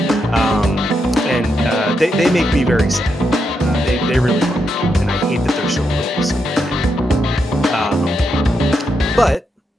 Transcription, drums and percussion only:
0.09 snare, clap, closed hi-hat, tambourine
0.36 kick, open hi-hat, tambourine
0.63 kick, closed hi-hat, tambourine
0.90 open hi-hat
1.17 snare, clap, closed hi-hat, tambourine
1.44 open hi-hat, tambourine
1.71 closed hi-hat, tambourine
1.97 open hi-hat, tambourine
2.24 snare, clap, closed hi-hat, tambourine
2.52 kick, closed hi-hat, tambourine
2.79 kick, closed hi-hat, tambourine
3.06 kick, open hi-hat
3.33 snare, clap, closed hi-hat, tambourine
3.60 open hi-hat, tambourine
3.87 kick, closed hi-hat, tambourine
4.14 kick, open hi-hat, tambourine
4.41 snare, clap, closed hi-hat, tambourine
4.67 closed hi-hat, tambourine
4.95 kick, closed hi-hat, tambourine
5.21 open hi-hat, tambourine
5.49 snare, clap, closed hi-hat, tambourine
5.76 open hi-hat, tambourine
6.03 closed hi-hat, tambourine
6.29 open hi-hat, tambourine
6.56 snare, clap, closed hi-hat, tambourine
6.84 kick, closed hi-hat, tambourine
7.10 kick, closed hi-hat, tambourine
7.38 kick, open hi-hat
7.64 snare, clap, closed hi-hat, tambourine
7.91 open hi-hat, tambourine
8.18 kick, closed hi-hat, tambourine
8.45 kick, open hi-hat, tambourine
8.72 snare, clap, closed hi-hat, tambourine
9.00 kick, open hi-hat, tambourine
9.27 kick, closed hi-hat

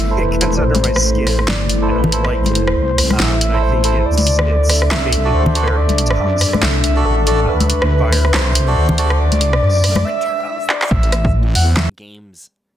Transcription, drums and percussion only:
0.41 closed hi-hat
0.75 closed hi-hat, high conga
0.84 closed hi-hat
0.96 cross-stick
1.27 cross-stick, open hi-hat
1.39 cross-stick
1.48 snare
1.69 closed hi-hat
2.04 low conga
2.12 closed hi-hat
2.25 cross-stick
2.46 closed hi-hat, high conga
2.55 closed hi-hat
2.67 cross-stick
2.98 cross-stick, open hi-hat
3.10 cross-stick, high conga
3.20 snare
3.41 closed hi-hat
3.84 closed hi-hat
4.18 closed hi-hat, high conga
4.27 closed hi-hat
4.39 cross-stick
4.70 cross-stick, open hi-hat
4.82 cross-stick
4.91 snare, clap
5.12 closed hi-hat
5.46 low conga
5.55 closed hi-hat
5.68 cross-stick
5.89 closed hi-hat, high conga
5.98 closed hi-hat
6.10 cross-stick
6.41 cross-stick, open hi-hat
6.53 cross-stick, high conga
6.62 snare, clap
6.84 closed hi-hat
7.27 closed hi-hat
7.60 closed hi-hat, high conga
7.70 closed hi-hat
7.82 cross-stick
8.12 cross-stick, open hi-hat
8.25 cross-stick
8.34 snare, clap
8.55 closed hi-hat
8.89 low conga
8.98 closed hi-hat
9.10 cross-stick
9.32 closed hi-hat, high conga
9.41 closed hi-hat
9.53 cross-stick
9.84 cross-stick, open hi-hat
9.95 cross-stick, high conga
10.69 clap
10.82 clap
10.91 kick
11.03 closed hi-hat
11.12 cross-stick, closed hi-hat
11.25 kick
11.55 open hi-hat
11.77 snare, clap

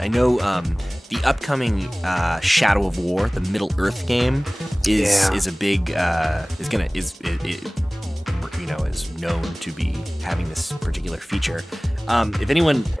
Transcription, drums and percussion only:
0.03 closed hi-hat, cabasa
0.14 kick, snare, clap, closed hi-hat, cabasa, shaker
0.27 snare, closed hi-hat, cabasa
0.39 clap, open hi-hat, cabasa, shaker
0.53 snare, closed hi-hat, cabasa
0.65 kick, closed hi-hat, mid tom, cabasa, shaker
0.79 snare, closed hi-hat, cabasa
0.90 open hi-hat, cabasa, shaker
1.04 closed hi-hat, cabasa
1.15 kick, snare, clap, closed hi-hat, cabasa, shaker
1.30 closed hi-hat, cabasa
1.41 snare, open hi-hat, cabasa
1.55 closed hi-hat, cabasa
1.66 kick, closed hi-hat, cabasa, shaker
1.80 snare, closed hi-hat, cabasa
1.92 snare, open hi-hat, cabasa, shaker
2.06 snare, closed hi-hat, cabasa
2.17 kick, snare, clap, closed hi-hat, open hi-hat, cabasa
2.31 snare, closed hi-hat, cabasa
2.43 open hi-hat, cabasa, shaker
2.57 snare, closed hi-hat, cabasa
2.68 kick, closed hi-hat, cabasa, shaker
2.82 closed hi-hat, cabasa
2.94 open hi-hat, cabasa, shaker
3.08 closed hi-hat, cabasa
3.19 kick, snare, clap, closed hi-hat, cabasa, shaker
3.33 snare, closed hi-hat, mid tom, cabasa
3.44 snare, open hi-hat, cabasa, shaker
3.58 closed hi-hat, cabasa
3.70 kick, closed hi-hat, cabasa, shaker
3.84 snare, closed hi-hat, cabasa
3.95 open hi-hat, cabasa, shaker
4.09 closed hi-hat, cabasa
4.20 kick, snare, clap, closed hi-hat, cabasa, shaker
4.35 snare, closed hi-hat, cabasa
4.46 snare, clap, open hi-hat, cabasa
4.54 snare, open hi-hat
4.60 snare, open hi-hat, cabasa
4.66 snare, open hi-hat
4.72 kick, closed hi-hat, mid tom, cabasa, shaker
4.86 snare, closed hi-hat, cabasa
4.97 open hi-hat, cabasa, shaker
5.11 closed hi-hat, cabasa
5.22 kick, snare, clap, closed hi-hat, cabasa, shaker
5.36 closed hi-hat, cabasa
5.48 snare, open hi-hat, cabasa, shaker
5.62 closed hi-hat, cabasa
5.74 kick, closed hi-hat, cabasa, shaker
5.87 snare, closed hi-hat, cabasa
5.99 snare, open hi-hat, cabasa, shaker
6.12 snare, closed hi-hat, cabasa
6.24 kick, snare, clap, closed hi-hat, open hi-hat, cabasa
6.38 snare, closed hi-hat, cabasa
6.50 open hi-hat, cabasa, shaker
6.64 snare, closed hi-hat, cabasa
6.75 kick, cross-stick, closed hi-hat, cabasa, shaker
6.89 closed hi-hat, cabasa
7.01 open hi-hat, cabasa, shaker
7.14 closed hi-hat, cabasa
7.25 kick, snare, clap, closed hi-hat, cabasa, shaker
7.39 snare, closed hi-hat, mid tom, cabasa
7.51 snare, open hi-hat, cabasa, shaker
7.65 cross-stick, snare, closed hi-hat, cabasa
7.77 kick, closed hi-hat, cabasa, shaker
7.91 snare, closed hi-hat, cabasa
8.02 open hi-hat, cabasa, shaker
8.16 closed hi-hat, cabasa
8.27 kick, snare, clap, closed hi-hat, cabasa, shaker
8.42 snare, closed hi-hat, cabasa
8.53 clap, open hi-hat, cabasa, shaker
8.66 snare, closed hi-hat, cabasa
8.79 kick, closed hi-hat, mid tom, cabasa, shaker
8.92 snare, closed hi-hat, cabasa
9.04 open hi-hat, cabasa, shaker
9.18 closed hi-hat, cabasa
9.29 kick, snare, clap, closed hi-hat, cabasa, shaker
9.43 cross-stick, snare, closed hi-hat, cabasa
9.55 snare, open hi-hat, cabasa
9.69 snare, closed hi-hat, cabasa
9.80 kick, closed hi-hat, cabasa, shaker
9.93 snare, closed hi-hat, cabasa
10.06 snare, open hi-hat, cabasa, shaker
10.20 snare, closed hi-hat, cabasa
10.31 kick, snare, clap, closed hi-hat, open hi-hat, cabasa
10.45 snare, closed hi-hat, cabasa
10.57 open hi-hat, cabasa, shaker
10.70 snare, closed hi-hat, cabasa
10.81 kick, cross-stick, closed hi-hat, cabasa, shaker
10.96 closed hi-hat, cabasa
11.07 open hi-hat, cabasa, shaker
11.21 closed hi-hat, cabasa
11.32 kick, snare, clap, closed hi-hat, cabasa, shaker
11.47 snare, closed hi-hat, mid tom, cabasa
11.57 snare, open hi-hat, cabasa, shaker
11.72 cross-stick, snare, closed hi-hat, cabasa
11.84 kick, closed hi-hat, cabasa, shaker
11.98 snare, closed hi-hat, cabasa
12.09 open hi-hat, cabasa, shaker
12.23 closed hi-hat, mid tom, cabasa
12.34 kick, snare, clap, closed hi-hat, cabasa, shaker
12.48 snare, closed hi-hat, cabasa
12.59 snare, clap, open hi-hat, cabasa
12.74 snare, open hi-hat, cabasa
12.85 kick, snare, closed hi-hat, mid tom, cabasa

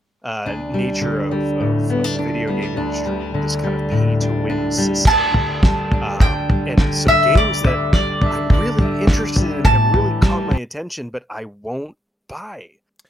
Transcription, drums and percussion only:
5.05 kick, floor tom, crash
5.34 floor tom
5.63 kick, snare, floor tom
5.92 floor tom
6.20 kick, floor tom
6.50 floor tom
6.78 kick, snare, floor tom
7.07 floor tom
7.35 kick, floor tom
7.65 floor tom
7.93 kick, snare, floor tom
8.21 floor tom
8.50 kick, floor tom
8.79 floor tom
9.07 kick, snare, floor tom
9.36 floor tom
9.65 kick, floor tom
9.94 floor tom
10.22 kick, snare, floor tom
10.51 floor tom

